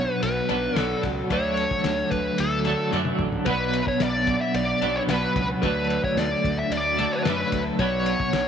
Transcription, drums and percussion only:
0.23 ride
0.49 ride
0.76 snare, ride
1.03 kick, ride
1.30 kick, ride
1.57 ride
1.71 kick
1.84 snare, ride
2.11 kick, ride
2.38 ride
2.65 ride
2.92 snare
3.05 high tom
3.19 mid tom
3.32 floor tom
3.46 kick, ride
3.73 ride
3.87 kick
4.00 snare, ride
4.27 kick, ride
4.54 ride
4.82 ride
5.09 snare, ride
5.36 kick, ride
5.63 kick, ride
5.90 ride
6.04 kick
6.17 snare, ride
6.45 kick, ride
6.72 ride
6.98 ride
7.25 snare, ride
7.52 kick, ride
7.79 kick, ride
8.06 ride
8.20 kick
8.33 snare, ride

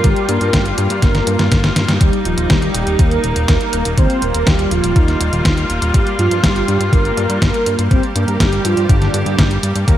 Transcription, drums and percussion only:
0.04 kick, closed hi-hat
0.16 closed hi-hat
0.29 closed hi-hat
0.41 closed hi-hat
0.53 kick, snare, closed hi-hat
0.66 closed hi-hat
0.78 closed hi-hat
0.90 closed hi-hat
1.02 kick, snare, closed hi-hat
1.15 snare, closed hi-hat
1.27 closed hi-hat
1.39 snare, closed hi-hat
1.52 kick, snare, closed hi-hat
1.64 snare, closed hi-hat
1.76 snare, closed hi-hat
1.89 snare, closed hi-hat
2.01 kick, closed hi-hat
2.13 closed hi-hat
2.25 closed hi-hat
2.38 closed hi-hat
2.50 kick, snare, closed hi-hat
2.62 closed hi-hat
2.74 closed hi-hat
2.87 closed hi-hat
2.99 kick, closed hi-hat
3.11 closed hi-hat
3.24 closed hi-hat
3.36 closed hi-hat
3.48 kick, snare, closed hi-hat
3.61 closed hi-hat
3.73 closed hi-hat
3.85 closed hi-hat
3.98 kick, closed hi-hat
4.10 closed hi-hat
4.22 closed hi-hat
4.34 closed hi-hat
4.47 kick, snare, closed hi-hat
4.59 closed hi-hat
4.71 closed hi-hat
4.84 closed hi-hat
4.96 kick, closed hi-hat
5.08 snare, closed hi-hat
5.21 closed hi-hat
5.33 closed hi-hat
5.45 kick, snare, closed hi-hat
5.58 closed hi-hat
5.70 closed hi-hat
5.82 closed hi-hat
5.94 kick, closed hi-hat
6.07 closed hi-hat
6.19 closed hi-hat
6.31 closed hi-hat
6.44 kick, snare, closed hi-hat
6.56 closed hi-hat
6.68 closed hi-hat
6.81 closed hi-hat
6.93 kick, closed hi-hat
7.05 closed hi-hat
7.17 closed hi-hat
7.30 closed hi-hat
7.42 kick, snare, closed hi-hat
7.54 closed hi-hat
7.66 closed hi-hat
7.79 closed hi-hat
7.91 kick, closed hi-hat
8.03 closed hi-hat
8.16 closed hi-hat
8.28 closed hi-hat
8.40 kick, snare, closed hi-hat
8.53 closed hi-hat
8.65 closed hi-hat
8.77 closed hi-hat
8.89 kick, closed hi-hat
9.02 snare, closed hi-hat
9.14 closed hi-hat
9.26 closed hi-hat
9.39 kick, snare, closed hi-hat
9.51 closed hi-hat
9.63 closed hi-hat
9.76 closed hi-hat
9.88 kick, closed hi-hat

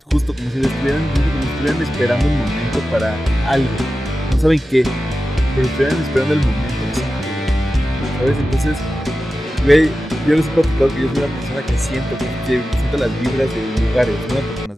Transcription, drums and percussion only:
0.11 kick, ride
0.37 ride
0.63 snare, ride
0.78 snare
0.88 ride
1.15 kick, ride
1.42 ride
1.67 snare, ride
1.94 ride
2.20 kick, ride
2.47 ride
2.73 snare, ride
3.00 ride
3.26 kick, ride
3.53 ride
3.78 snare, ride
4.06 ride
4.32 kick, ride
4.57 ride
4.85 snare, ride
5.11 ride
5.38 kick, ride
5.64 ride
5.90 snare, ride
6.16 ride
6.42 kick, ride
6.69 ride
6.95 snare, ride
7.23 ride
7.48 kick, ride
7.74 kick, ride
8.03 snare
8.27 mid tom
8.40 floor tom
8.53 kick, ride
8.79 ride
9.05 snare, ride
9.19 snare
9.31 ride
9.46 snare
9.57 kick, ride
9.84 ride
10.10 snare, ride
10.37 ride
10.63 kick, ride
10.90 ride
11.15 snare, ride
11.42 ride
11.68 kick, ride
11.94 ride
12.19 snare, ride
12.46 ride
12.73 kick, ride
12.98 ride
13.24 snare, ride
13.50 ride
13.77 kick, ride
14.03 ride
14.29 snare, ride
14.56 ride

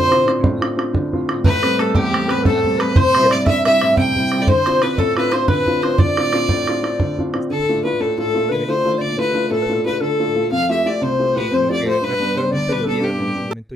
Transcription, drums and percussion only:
0.12 bodhran
0.28 bodhran
0.44 bodhran
0.62 bodhran
0.79 bodhran
0.94 bodhran
1.13 bodhran
1.29 bodhran
1.44 bodhran
1.63 bodhran
1.79 bodhran
1.95 bodhran
2.14 bodhran
2.29 bodhran
2.45 bodhran
2.64 bodhran
2.80 bodhran
2.96 bodhran
3.15 bodhran
3.31 bodhran
3.47 bodhran
3.65 bodhran
3.81 bodhran
3.97 bodhran
4.16 bodhran
4.32 bodhran
4.47 bodhran
4.66 bodhran
4.82 bodhran
4.98 bodhran
5.17 bodhran
5.32 bodhran
5.48 bodhran
5.67 bodhran
5.83 bodhran
5.98 bodhran
6.17 bodhran
6.33 bodhran
6.49 bodhran
6.67 bodhran
6.84 bodhran
7.00 bodhran
7.18 bodhran
7.34 bodhran

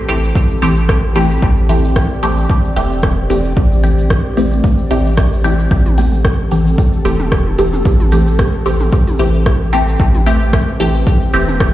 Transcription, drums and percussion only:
0.09 closed hi-hat, shaker
0.23 shaker
0.35 kick, shaker
0.50 shaker
0.62 closed hi-hat, shaker
0.77 shaker
0.89 kick, cross-stick, shaker
1.15 closed hi-hat, shaker
1.31 shaker
1.42 kick, shaker
1.57 shaker
1.69 closed hi-hat, shaker
1.84 shaker
1.96 kick, cross-stick, shaker
2.23 closed hi-hat, shaker
2.37 shaker
2.50 kick, shaker
2.65 shaker
2.76 closed hi-hat, shaker
2.92 shaker
3.02 kick, cross-stick, shaker
3.30 closed hi-hat, shaker
3.45 shaker
3.56 kick, shaker
3.72 shaker
3.84 closed hi-hat, shaker
3.98 closed hi-hat, shaker
4.10 kick, cross-stick, shaker
4.37 closed hi-hat, shaker
4.52 shaker
4.64 kick, shaker
4.78 shaker
4.91 closed hi-hat, shaker
5.05 shaker
5.17 kick, cross-stick, shaker
5.33 shaker
5.44 closed hi-hat, shaker
5.59 shaker
5.71 kick, shaker
5.86 high tom, shaker
5.98 closed hi-hat, shaker
6.13 shaker
6.24 kick, cross-stick, shaker
6.51 closed hi-hat, shaker
6.67 shaker
6.78 kick, shaker
6.93 shaker
7.05 closed hi-hat, shaker
7.20 mid tom, shaker
7.32 kick, cross-stick, shaker
7.47 high tom
7.59 closed hi-hat, shaker
7.73 mid tom, shaker
7.85 kick, shaker
8.00 high tom, shaker
8.11 closed hi-hat, shaker
8.27 shaker
8.39 kick, cross-stick, shaker
8.66 closed hi-hat, shaker
8.80 mid tom, shaker
8.92 kick, shaker
9.07 high tom, shaker
9.19 closed hi-hat, shaker
9.34 shaker
9.46 kick, cross-stick, shaker
9.73 closed hi-hat, shaker
9.88 shaker
10.00 kick, shaker
10.14 high tom, shaker
10.26 closed hi-hat, shaker
10.41 shaker
10.53 kick, cross-stick, shaker
10.80 closed hi-hat, shaker
10.95 shaker
11.07 kick, shaker
11.22 shaker
11.33 closed hi-hat, shaker
11.48 mid tom, shaker
11.60 kick, cross-stick, shaker

